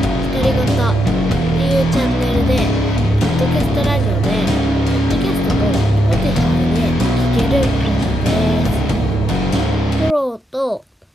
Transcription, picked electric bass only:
X:1
M:4/4
L:1/8
Q:"Swing" 1/4=95
K:C#m
V:1 name="Picked electric bass" clef=bass
F,,, C,,, C,,, F,,, E,,,2 B,,, C,,, | C,,, C,,, E,,, C,,, C,,, F,,, C,,,2 | F,,, C,,, C,,, F,,, E,,,2 B,,, C,,, | C,,, C,,, E,,, C,,, C,,, F,,, C,,,2 |]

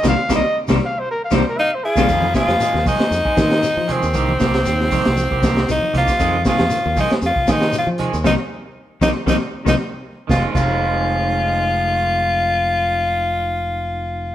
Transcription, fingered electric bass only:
X:1
M:4/4
L:1/16
Q:"Swing 16ths" 1/4=117
K:Fm
V:1 name="Fingered electric bass" clef=bass
C,, z C,, z2 C,, z4 C,, z4 C,, | F,,2 z F,, z E,, z2 F,, z E,2 z F,2 E,, | C,,2 C,,2 E,,2 z C,,2 C,,3 C,, z C,, z | F,,2 z F,, z E,, z2 F,, z E,2 z F,2 E,, |
C,, z4 z C,, z C,, z2 C,, z4 | F,,, z F,,,12- F,,,2- | F,,,16 |]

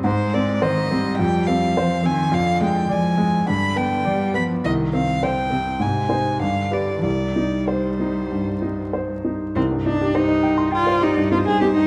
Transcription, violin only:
X:1
M:4/4
L:1/8
Q:1/4=103
K:Cm
V:1 name="Violin"
c d e2 g f2 a | f g a2 =b g2 b | e f g2 a2 f d | d2 c4 z2 |
z4 d2 c2 |]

